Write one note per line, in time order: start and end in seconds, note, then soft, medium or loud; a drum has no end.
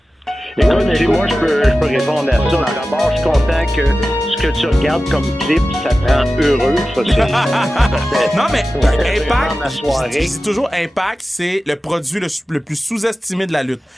0.27 0.63 F#5 medium
0.61 1.44 G#1 medium
0.61 1.61 A#3 soft
0.61 1.61 B3 soft
0.61 1.63 F#4 medium
0.61 1.61 F#4 soft
0.61 1.14 D#5 medium
0.61 1.63 F#5 medium
0.61 kick loud
0.61 closed hi-hat medium
0.61 muted conga soft
0.61 low conga medium
0.79 closed hi-hat soft
0.79 muted conga soft
0.95 closed hi-hat medium
1.11 1.65 F5 medium
1.11 closed hi-hat soft
1.11 high conga medium
1.30 cross-stick medium
1.30 closed hi-hat medium
1.48 closed hi-hat soft
1.48 high conga soft
1.62 1.84 C#2 medium
1.62 3.31 B3 soft
1.62 3.31 D#4 soft
1.62 3.32 F4 soft
1.62 3.32 G#4 medium
1.62 1.98 D#5 medium
1.62 3.32 G#5 medium
1.62 kick medium
1.62 closed hi-hat medium
1.62 low conga medium
1.82 2.22 C#3 medium
1.82 cross-stick soft
1.82 closed hi-hat soft
1.95 2.44 C#5 medium
1.95 muted conga soft
1.99 closed hi-hat medium
2.16 closed hi-hat soft
2.16 muted conga soft
2.32 2.59 C#2 medium
2.32 kick medium
2.32 closed hi-hat medium
2.32 high conga medium
2.45 3.01 B4 medium
2.50 closed hi-hat soft
2.67 cross-stick loud
2.67 closed hi-hat medium
2.82 closed hi-hat medium
2.82 high conga medium
2.98 3.32 D#5 medium
2.98 closed hi-hat medium
3.03 3.29 A1 medium
3.16 closed hi-hat medium
3.16 low conga medium
3.31 4.17 A#1 loud
3.31 4.33 G#3 soft
3.31 4.34 D4 soft
3.31 4.04 D5 medium
3.31 4.69 A#5 medium
3.31 kick loud
3.31 closed hi-hat medium
3.31 muted conga soft
3.31 low conga medium
3.35 4.34 F4 soft
3.35 4.70 A#4 medium
3.52 closed hi-hat soft
3.52 muted conga soft
3.68 closed hi-hat medium
3.86 kick medium
3.86 closed hi-hat soft
3.86 high conga medium
4.00 4.67 A#4 medium
4.00 cross-stick loud
4.00 closed hi-hat medium
4.04 muted conga soft
4.21 closed hi-hat soft
4.21 high conga medium
4.37 4.51 A#1 medium
4.37 closed hi-hat medium
4.37 low conga medium
4.55 4.74 A#2 medium
4.55 cross-stick soft
4.55 closed hi-hat soft
4.69 6.05 F3 medium
4.69 6.04 F#3 soft
4.69 6.04 C#4 soft
4.69 5.35 A#4 medium
4.69 6.06 C#5 medium
4.69 kick medium
4.69 closed hi-hat medium
4.73 4.99 D#2 medium
4.73 6.07 C#6 medium
4.89 closed hi-hat medium
5.06 5.33 C#2 medium
5.06 cross-stick soft
5.06 closed hi-hat medium
5.06 high conga medium
5.23 closed hi-hat soft
5.40 muted fingered electric bass stroke soft
5.40 cross-stick loud
5.40 closed hi-hat medium
5.56 5.70 D#2 medium
5.56 kick medium
5.56 closed hi-hat medium
5.56 high conga medium
5.74 6.09 F#5 medium
5.74 closed hi-hat medium
5.90 6.05 G1 medium
5.90 kick medium
5.90 closed hi-hat medium
5.90 low conga medium
6.07 6.91 G#1 loud
6.07 6.54 G#3 soft
6.07 6.54 B3 soft
6.07 6.54 F#4 soft
6.07 7.10 B4 medium
6.07 6.61 D#5 medium
6.07 7.10 B5 medium
6.07 kick loud
6.07 closed hi-hat medium
6.07 muted conga soft
6.07 low conga medium
6.26 closed hi-hat soft
6.42 closed hi-hat medium
6.59 7.13 F5 medium
6.59 closed hi-hat soft
6.59 high conga medium
6.76 cross-stick loud
6.76 closed hi-hat medium
6.76 muted conga soft
6.94 closed hi-hat soft
6.94 muted conga soft
6.94 high conga medium
7.11 7.25 C#2 medium
7.11 8.80 G#4 medium
7.11 7.46 D#5 medium
7.11 8.80 G#5 medium
7.11 kick medium
7.11 closed hi-hat medium
7.11 low conga medium
7.28 7.68 C#3 medium
7.28 closed hi-hat soft
7.44 8.78 B3 soft
7.44 8.78 D#4 soft
7.44 8.78 F4 medium
7.44 8.16 C#5 medium
7.44 closed hi-hat medium
7.44 muted conga soft
7.63 closed hi-hat medium
7.63 muted conga soft
7.79 8.06 C#2 medium
7.79 kick medium
7.79 closed hi-hat medium
7.79 high conga medium
7.97 closed hi-hat soft
8.14 8.50 D#5 medium
8.14 cross-stick loud
8.14 closed hi-hat medium
8.14 muted conga soft
8.31 closed hi-hat soft
8.31 high conga medium
8.48 8.75 A1 medium
8.48 8.81 F5 medium
8.48 closed hi-hat medium
8.64 closed hi-hat medium
8.64 low conga medium
8.82 9.64 A#1 medium
8.82 10.15 G#3 soft
8.82 10.15 D4 soft
8.82 10.15 F4 medium
8.82 10.17 A#4 medium
8.82 9.32 D5 medium
8.82 10.17 A#5 medium
8.82 kick loud
8.82 closed hi-hat medium
8.82 low conga medium
9.00 closed hi-hat soft
9.00 muted conga soft
9.15 closed hi-hat medium
9.33 9.81 D5 medium
9.33 kick medium
9.33 closed hi-hat soft
9.33 high conga medium
9.50 cross-stick loud
9.50 closed hi-hat medium
9.50 muted conga soft
9.68 closed hi-hat soft
9.68 muted conga soft
9.68 high conga soft
9.84 9.99 A#1 medium
9.84 10.02 F5 medium
9.84 closed hi-hat medium
9.84 low conga medium
10.01 10.15 A#2 medium
10.01 11.17 F#5 medium
10.01 cross-stick soft
10.01 closed hi-hat soft
10.17 10.46 D#3 medium
10.17 10.64 F3 medium
10.17 10.64 F#3 soft
10.17 10.64 C#4 soft
10.17 11.53 C#5 medium
10.17 11.53 C#6 medium
10.17 kick medium
10.17 closed hi-hat medium
10.17 muted conga soft
10.36 closed hi-hat soft
10.36 muted conga soft
10.53 10.93 D#2 medium
10.53 cross-stick soft
10.53 closed hi-hat medium
10.53 high conga medium
10.70 closed hi-hat soft
10.87 cross-stick loud
10.87 closed hi-hat medium
11.02 11.22 F2 medium
11.02 kick medium
11.02 closed hi-hat soft
11.02 muted conga soft
11.02 high conga medium
11.20 11.48 D2 medium
11.20 closed hi-hat medium
11.37 kick medium
11.37 closed hi-hat medium
11.37 low conga medium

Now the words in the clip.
Écoute, Ouais, si écoute, moi je peux, je peux répondre à ça. D'abord, je suis content que ce que tu regardes comme clip, ça te rend heureux. Ça, c'est. ça fait- Non, mais ça fait vraiment Impact, je, dis toujours Impact, c'est le produit le, le plus sous-estimé de la lutte.